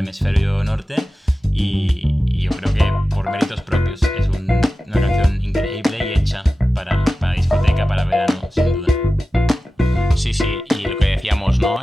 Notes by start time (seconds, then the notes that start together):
0.05 closed hi-hat
0.21 F#1
0.36 G1, kick, closed hi-hat
0.66 closed hi-hat
0.97 snare, closed hi-hat
1.28 muted fingered electric bass stroke, kick, closed hi-hat
1.44 G1, closed hi-hat
1.58 G2, closed hi-hat
1.73 G2
1.89 kick, closed hi-hat
2.04 D2
2.20 B1
2.35 G1
2.51 snare
2.65 G1, snare
2.79 G1 F4 B4 E5, kick, closed hi-hat
2.97 muted clean electric guitar stroke
3.11 muted clean electric guitar stroke, closed hi-hat
3.26 F4 B4 F5
3.41 muted clean electric guitar stroke, snare, clap, closed hi-hat
3.57 muted fingered electric bass stroke, muted clean electric guitar stroke
3.72 F1 F4 B4 E5, closed hi-hat
3.88 muted clean electric guitar stroke
4.02 F4 B4 E5, muted fingered electric bass stroke, kick, closed hi-hat
4.19 G1
4.33 muted clean electric guitar stroke, closed hi-hat
4.48 A#1 F4 B4 F5
4.63 muted clean electric guitar stroke, snare, clap, closed hi-hat
4.79 muted clean electric guitar stroke
4.93 B1 F4 B4 E5, open hi-hat
5.09 F#1 F4 B4 F5
5.24 G1, kick, closed hi-hat
5.54 F4 B4 E5, closed hi-hat
5.85 muted clean electric guitar stroke, snare, clap, closed hi-hat
6.00 F4 B4 E5, muted fingered electric bass stroke
6.15 G1, muted clean electric guitar stroke, kick, closed hi-hat
6.31 muted clean electric guitar stroke
6.46 muted fingered electric bass stroke, muted clean electric guitar stroke, kick, closed hi-hat
6.61 B1, muted clean electric guitar stroke
6.77 closed hi-hat
6.91 G1 F4 B4 E5
7.07 muted clean electric guitar stroke, snare, clap, closed hi-hat
7.21 F1, muted clean electric guitar stroke
7.37 F1, open hi-hat
7.51 F#1 F4 B4 E5
7.67 G1 F4 B4 E5, kick, closed hi-hat
7.83 muted clean electric guitar stroke
7.97 muted clean electric guitar stroke, closed hi-hat
8.12 F4 B4 F5
8.28 muted clean electric guitar stroke, snare, clap, closed hi-hat
8.43 muted clean electric guitar stroke, muted fingered electric bass stroke
8.57 F1 F4 B4 E5, closed hi-hat
8.73 muted clean electric guitar stroke
8.87 F4 B4 E5, muted fingered electric bass stroke, kick, closed hi-hat
9.04 G1
9.18 muted clean electric guitar stroke, closed hi-hat
9.34 A#1 F4 B4 F5
9.49 muted clean electric guitar stroke, snare, clap, closed hi-hat
9.65 muted clean electric guitar stroke
9.79 B1 F4 B4 E5, open hi-hat
9.95 F#1 F4 B4 F5
10.10 G1, kick, closed hi-hat
10.40 F4 B4 E5, closed hi-hat
10.70 muted clean electric guitar stroke, snare, clap, closed hi-hat
10.85 F4 B4 E5, muted fingered electric bass stroke
11.01 G1, muted clean electric guitar stroke, kick, closed hi-hat
11.17 muted clean electric guitar stroke
11.31 muted fingered electric bass stroke, muted clean electric guitar stroke, kick, closed hi-hat
11.47 B1, muted clean electric guitar stroke
11.62 F4 B4 F5, closed hi-hat